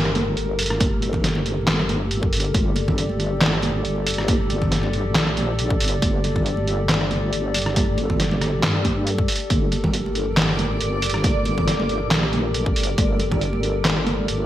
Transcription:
Already playing: G1 G4 A4 A#4
0.05 cross-stick
0.15 closed hi-hat, high conga
0.37 G1, closed hi-hat
0.59 closed hi-hat, open hi-hat
0.66 closed hi-hat
0.70 cross-stick
0.80 kick, closed hi-hat, high conga
1.02 G1, closed hi-hat, muted conga
1.13 kick, low conga
1.24 snare, closed hi-hat
1.35 high conga
1.46 closed hi-hat, muted conga
1.67 G1, snare, clap, closed hi-hat
1.79 cross-stick
1.89 closed hi-hat, high conga
2.11 closed hi-hat
2.23 kick
2.33 closed hi-hat, open hi-hat
2.40 closed hi-hat
2.44 closed hi-hat
2.54 G1 D5, kick, closed hi-hat, high conga
2.76 closed hi-hat, muted conga
2.88 kick, low conga
2.98 closed hi-hat
3.09 high conga
3.20 closed hi-hat
3.41 snare, clap, closed hi-hat
3.53 cross-stick
3.62 closed hi-hat, high conga
3.85 G1, closed hi-hat
4.07 closed hi-hat, open hi-hat
4.18 cross-stick
4.28 kick, closed hi-hat, high conga
4.50 G1, closed hi-hat, muted conga
4.62 kick, low conga
4.72 snare, closed hi-hat
4.83 high conga
4.93 closed hi-hat, muted conga
5.15 A#1, snare, clap, closed hi-hat
5.27 cross-stick
5.37 closed hi-hat, high conga
5.59 closed hi-hat
5.70 kick
5.80 G1, closed hi-hat, open hi-hat
5.88 closed hi-hat
6.02 G1, kick, closed hi-hat, high conga
6.24 closed hi-hat, muted conga
6.36 kick, low conga
6.46 closed hi-hat
6.57 high conga
6.67 closed hi-hat
6.89 snare, clap, closed hi-hat
7.01 cross-stick
7.11 closed hi-hat, high conga
7.33 G1, closed hi-hat
7.54 closed hi-hat, open hi-hat
7.66 cross-stick
7.76 kick, closed hi-hat, high conga
7.98 G1, closed hi-hat, muted conga
8.10 kick, low conga
8.20 snare, closed hi-hat
8.31 high conga
8.41 cross-stick, closed hi-hat, muted conga
8.63 G2, snare, clap, closed hi-hat
8.75 cross-stick
8.85 kick, closed hi-hat, high conga
9.07 closed hi-hat
9.18 kick
9.28 closed hi-hat, open hi-hat
9.36 closed hi-hat
9.40 closed hi-hat
9.50 G1 A#4 D5, kick, closed hi-hat, high conga
9.72 closed hi-hat, muted conga
9.84 kick, low conga
9.93 closed hi-hat
10.06 high conga
10.15 closed hi-hat
10.37 snare, clap, closed hi-hat
10.49 cross-stick
10.59 closed hi-hat, high conga
10.81 G1, closed hi-hat
11.02 closed hi-hat, open hi-hat
11.10 closed hi-hat
11.14 cross-stick
11.24 kick, closed hi-hat, high conga
11.45 G1, closed hi-hat, muted conga
11.58 kick, low conga
11.67 snare, closed hi-hat
11.80 high conga
11.89 closed hi-hat, muted conga
12.11 A#1, snare, clap, closed hi-hat
12.23 cross-stick
12.33 closed hi-hat, high conga
12.54 closed hi-hat
12.66 kick
12.76 G1, open hi-hat
12.80 closed hi-hat
12.83 closed hi-hat
12.98 G1, kick, closed hi-hat, high conga
13.19 closed hi-hat, muted conga
13.31 kick, low conga
13.41 closed hi-hat
13.53 high conga
13.63 closed hi-hat
13.85 snare, clap, closed hi-hat
13.97 cross-stick
14.07 closed hi-hat, high conga
14.28 G1, closed hi-hat

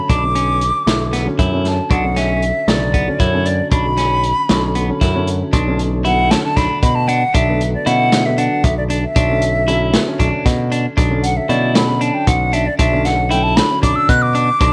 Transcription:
Already playing: D3 F#3 A3 C#4 B5
0.09 B1 D4 D6, kick, closed hi-hat
0.22 D3 F#3 A3 C#4
0.35 C#4, closed hi-hat
0.61 closed hi-hat
0.86 B1 D3 F#3 A3 E4, snare, closed hi-hat
1.13 B3, snare, closed hi-hat
1.25 D3 F#3 A3 C#4
1.39 F#2 E4, kick, closed hi-hat
1.51 D3 F#3 A3 C#4
1.65 A5, snare, closed hi-hat
1.90 B1 D4 F#5, kick, closed hi-hat
2.03 D3 F#3 A3 C#4
2.16 C#4 E5, snare, closed hi-hat
2.42 closed hi-hat
2.67 B1 C#3 D3 F#3 A3 D5, snare, closed hi-hat
2.94 B3, kick, closed hi-hat
3.07 D3 F#3 A3 C#4
3.20 F#2 E4 C#5, kick, closed hi-hat
3.33 D3 F#3 A3 C#4
3.46 D5, closed hi-hat
3.71 B1 D4 B5, kick, closed hi-hat
3.84 D3 F#3 A3 C#4
3.97 C#4, snare, closed hi-hat
4.24 closed hi-hat
4.49 B1 D3 F#3 A3 C#4, snare, closed hi-hat
4.75 B3, closed hi-hat
4.88 D3 F#3 A3 C#4
5.01 F#2 E4, kick, snare, closed hi-hat
5.14 D3 F#3 A3 C#4
5.27 closed hi-hat
5.53 B1 D4, kick, closed hi-hat
5.66 D3 F#3 A3 C#4
5.79 closed hi-hat
6.05 D3 F#3 A3 B3 E4 F#5, closed hi-hat
6.31 D3 F#3 A3 C#4 A5, snare, closed hi-hat
6.44 D3 F#3 A3 D4 A5
6.56 B1 D4 B5, kick, snare, closed hi-hat
6.83 B2 B5, kick, closed hi-hat
6.95 A5
7.08 D4 F#5, closed hi-hat
7.34 B1 D4 E5, kick, closed hi-hat
7.47 D3 F#3 A3 B3
7.61 closed hi-hat
7.74 D5
7.85 B2 D3 F#3 A3 C#4 E4 F#5, closed hi-hat
8.12 D3 F#3 A3 E4, snare, closed hi-hat
8.25 D3 F#3 A3 B3 E5
8.38 D4 F#5, closed hi-hat
8.64 B1 E5, kick, closed hi-hat
8.77 D5
8.90 D4, closed hi-hat
9.03 E5
9.16 B1 D4, kick, closed hi-hat
9.28 D3 F#3 A3 C#4
9.42 closed hi-hat
9.67 D3 F#3 A3 C#4 E4, closed hi-hat
9.93 D3 F#3 A3 B3, snare, closed hi-hat
10.06 D3 F#3 A3 C#4
10.19 B1 D4, kick, closed hi-hat
10.46 B2, kick, snare, closed hi-hat
10.72 D4, closed hi-hat
10.97 B1 D4, kick, closed hi-hat
11.09 D3 F#3 A3 C#4
11.23 F#5, closed hi-hat
11.37 E5
11.48 B2 D3 F#3 A3 C#4 E4 D5, closed hi-hat
11.74 D3 F#3 A3 C#4 B5, snare, closed hi-hat
11.87 D3 F#3 A3 C#4
12.01 D4 A5, closed hi-hat
12.14 G5
12.27 B1 F#5, kick, closed hi-hat
12.53 D4 E5, closed hi-hat
12.66 D5
12.79 B1 D4 E5, kick, closed hi-hat
12.91 D3 F#3 A3 C#4
13.05 F#5, snare, closed hi-hat
13.30 D3 F#3 A3 C#4 E4 G5, closed hi-hat
13.43 A5
13.56 D3 F#3 A3 D4 B5, snare, closed hi-hat
13.69 D3 F#3 A3 C#4
13.83 B1 D4 D6, kick, closed hi-hat
13.96 E6
14.09 B2 F#6, kick, closed hi-hat
14.22 D6
14.35 D4, closed hi-hat
14.61 B1 D4, kick, closed hi-hat

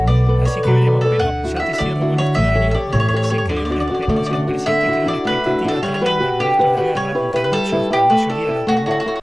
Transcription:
0.07 B1 B3 D5
0.28 A4 B4 D5
0.45 A4 B4 C#5 D5
0.63 B2 F#3 B4
0.86 A4 B4 D5
1.01 A4
1.05 B4 D5
1.19 D2 F#5
1.24 D3
1.43 D4 E4 F#4
1.56 E5 F#5
1.62 D4 E4 F#4
1.73 E5
1.78 D3 A3 D5
2.01 D4 E4 F#4
2.18 D4 E4 F#4 C#5
2.35 A1 A3 E5
2.55 G4 A4 C#5
2.71 G4 D5 E5
2.75 A4 C#5
2.93 A2 E3 C#5
3.00 C#5
3.08 C#5
3.13 G4 A4 C#5
3.24 C#5
3.30 G4 A4 C#5
3.38 C#5
3.49 D2 D3 D5
3.56 D5
3.65 D5
3.69 C#4 D4 F#4 D5
3.80 D5
3.88 C#4 D4 F#4 D5
3.95 D5
4.02 D5
4.08 D3 A3 D5
4.16 D5
4.26 C#4 D4 D5
4.30 F#4 D5
4.47 C#4 D4 F#4
4.66 D3 E5
4.87 D4 E4 F#4
5.06 D4 E4 F#4 D5
5.25 A3 B4
5.45 D4 E4 F#4
5.64 D4 E4 F#4
5.68 A4
5.82 G3 C#5
5.94 C#5
6.01 F#4 G4 B4
6.06 B4
6.20 F#4 G4 B4
6.40 D3 G4
6.59 G4 B4 F#5
6.77 F#4 G4 B4
6.95 G3 C#5
7.15 E4 G4 B4
7.33 E4 G4 B4
7.44 B4
7.52 G3 A4
7.72 E4 G4 B4
7.90 E4 G4 B4
8.10 A3 B4
8.30 E4 A4 D5
8.48 E4 A4 D5
8.67 A3 F#4
8.77 F#4
8.86 E4 F#4 A4 C#5
8.91 F#4
9.00 F#4
9.06 E4 F#4 A4 C#5
9.16 F#4

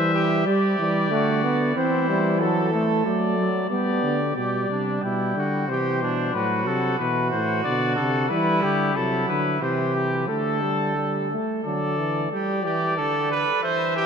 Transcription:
Already playing: E3 G3 C5 E5
0.14 G4
0.46 G3 G4 D5
0.79 E3 G3
1.11 D3 A3 F#4
1.44 B3
1.76 E3 C4 E4 C5
2.09 G3
2.40 F#3 A4
2.73 A3
3.04 F#3 A3 D5
3.38 F#3
3.69 G3 B3 G4 D5
4.03 D3
4.36 B2 G3 G4 D5
4.69 C3 D4
5.03 B2 E4 G5
5.36 D3 F#4
5.68 C3 E3 G4 C5
6.02 B2 D4
6.34 A2 F#3 F#4 B4
6.67 C3 A4
6.99 B2 E3 F#4 B4
7.31 A2 C5
7.64 B2 D3 D5
7.96 C3 A4
8.29 E3 G3 E4 B4
8.62 D3 G4
8.95 C3 F#3 E4 A4
9.28 D3 B4
9.61 C3 E3 G4 C5
9.95 G4
10.28 D3 A3 A4
10.63 G3
10.97 G3
11.31 A3
11.64 D3 F#3 A4 D5
11.98 E3
12.32 G3 G4 D5
12.65 E3 G4
12.97 D3 A4
13.31 B4
13.63 E3 C5 E5
13.96 G4

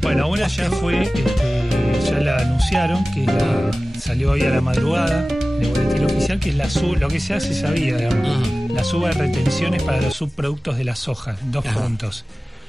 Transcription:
0.02 D#2 F3 A#3 C4 C#4 G4, kick, ride
0.35 C2, kick, hi-hat pedal, ride
0.58 ride
0.69 A#1 G4, kick
0.91 F3 A#3 C4 C#4 F4 G#4
1.03 G#1 A#4, hi-hat pedal
1.14 snare
1.26 C5, snare
1.37 A#1 D5, kick, crash
1.60 F4
1.70 C2 F3 G#3 C4 D4 G4 G#4, kick, hi-hat pedal, ride
1.93 C5, snare
2.04 D2 D5, kick, ride
2.28 D#5
2.38 D#2 F5, kick, snare, hi-hat pedal, ride
2.60 G5, kick
2.71 F2 G#5, kick, ride
2.94 snare
3.05 G2, kick, hi-hat pedal, ride
3.27 F3 G#3 C4 D4 G4 F5, snare
3.39 G#2, kick, ride
3.72 A#2, kick, hi-hat pedal, ride
3.94 A#2, ride
4.06 D#2, kick, ride
4.28 kick
4.39 F2 F3 A#3 C4 C#4 G4, kick, hi-hat pedal, ride
4.73 G2, kick, ride
4.77 A#3 A#4
4.97 C#4 C#5
5.07 C2, kick, hi-hat pedal, ride
5.11 D#4 D#5
5.28 C2 D4 D5, ride
5.41 A#1, kick, ride
5.62 snare
5.74 G1 F3 G#3 C4 D4 G4, kick, hi-hat pedal, ride
5.97 ride
6.08 A#1, kick, ride
6.42 C2, kick, hi-hat pedal, ride
6.63 snare, ride
6.75 D#2 D#3 C#4 G4 C5, kick, snare, ride
6.97 kick
7.09 F#2, kick, hi-hat pedal, ride
7.30 F#2 C4
7.43 G2 C#4, kick, ride
7.64 D4, snare
7.76 C3, kick, hi-hat pedal, ride
7.82 D#4
7.98 C3 F4, ride
8.10 G#2 F#3 C4 F4, kick, ride
8.15 F#4
8.35 G4
8.44 A#2 G#4, kick, hi-hat pedal, ride
8.69 A#4
8.78 F#2 C5, kick, ride
9.02 D#4
9.11 F2 F#4, kick, hi-hat pedal, ride
9.33 A#4, snare, ride
9.45 G2 D#3 C#4 G4 C5, kick, ride
9.61 C#5
9.72 C5
9.78 D#2 A#4, kick, hi-hat pedal, ride
10.01 G#4, snare, ride

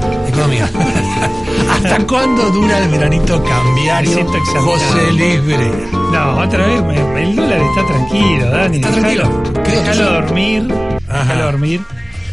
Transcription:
Already playing: G1 F#5
0.02 A#3 C4 F#4 A4
0.12 high bongo, claves, maracas
0.33 A#3 D4 F4 A4, high bongo, high conga, maracas
0.54 high conga, maracas
0.74 A#3 D4 F4 A4 G5, high bongo, high conga, claves, maracas
0.95 G2 A5, high bongo, maracas
1.16 A#3 D4 F4 A4, high bongo, high conga, claves, maracas
1.37 high bongo, high conga, maracas
1.47 A#3 D4 F4 A4
1.57 C2, high bongo, low bongo, high conga, maracas
1.78 high bongo, high conga, maracas
1.88 A#3 D4 F4 A4
1.99 high bongo, high conga, claves, maracas
2.20 D4 D#4 G4 A#4 C6, high bongo, high conga, maracas
2.41 high bongo, high conga, maracas
2.61 F2 D4 D#4 G4 A#4 A#5, high bongo, high conga, claves, maracas
2.82 high bongo, high conga, maracas
2.91 C4 D#4 G4 A4
3.03 C2, high conga, maracas
3.23 A#1, high bongo, low bongo, high conga, maracas
3.33 C4 D#4 G4 A4
3.44 C6, high bongo, claves, maracas
3.65 C4 D4 F4 A4, high bongo, high conga, maracas
3.86 A#5, high conga, maracas
4.06 C4 D4 F4 A4, high bongo, high conga, claves, maracas
4.27 F2 C6, high bongo, maracas
4.47 C4 D4 F4 A4, high bongo, high conga, claves, maracas
4.69 A#5, high bongo, high conga, maracas
4.78 C4 D4 F4 A4
4.89 G2 D6, high bongo, low bongo, high conga, maracas
5.10 high bongo, high conga, maracas
5.20 C4 D4 F4 C5
5.30 high bongo, high conga, claves, maracas
5.51 A#3 D4 F4 A4, high bongo, high conga, maracas
5.73 high bongo, high conga, maracas
5.92 F#2 A#3 D4 F4 A4 C#6, high bongo, high conga, claves, maracas
6.14 high bongo, high conga, maracas
6.24 A#3 C#4 E4 G#4
6.33 F#2 A#5, high conga, maracas
6.54 F2 C#6, high bongo, low bongo, high conga, maracas
6.65 A#3 C#4 E4 G#4
6.76 high bongo, claves, maracas
6.97 A3 C4 E4 G4, high bongo, high conga, maracas
7.17 high conga, maracas
7.37 A3 C4 E4 G4, high bongo, high conga, claves, maracas
7.58 C2 C6, high bongo, maracas
7.79 A3 C4 E4 G4, high bongo, high conga, claves, maracas
8.00 A5, high bongo, high conga, maracas
8.10 A3 C4 E4 G4
8.20 G1 C6, high bongo, low bongo, high conga, maracas
8.41 high bongo, high conga, maracas
8.52 A3 C4 E4 G4
8.62 high bongo, high conga, claves, maracas
8.82 A#3 D4 F4 A4, high bongo, high conga, maracas
9.03 high bongo, high conga, maracas
9.23 C2 A#3 D4 F4 A4, high bongo, high conga, claves, maracas
9.45 high bongo, high conga, maracas
9.55 A#3 D#4 E4 G#4
9.65 D#2, high bongo, high conga, maracas
9.86 F2 D#5, high conga, maracas
9.97 A#3 D#4 E4 G#4
10.07 F#5, low bongo, high conga, claves, maracas
10.28 A3 C4 E4 G4, high bongo, high conga, maracas
10.49 high conga, maracas
10.69 A3 C4 E4 G4, high bongo, high conga, claves, maracas
10.90 C2, high bongo, maracas

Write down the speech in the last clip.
Economía. ¿Hasta cuándo dura el veranito cambiario. José Luis Brea? No, otra vez, me- el dólar está tranquilo, Dani. ¿Está Dejalo- tranquilo? ¿Qué- Dejalo entonces? dormir, déjalo dormir.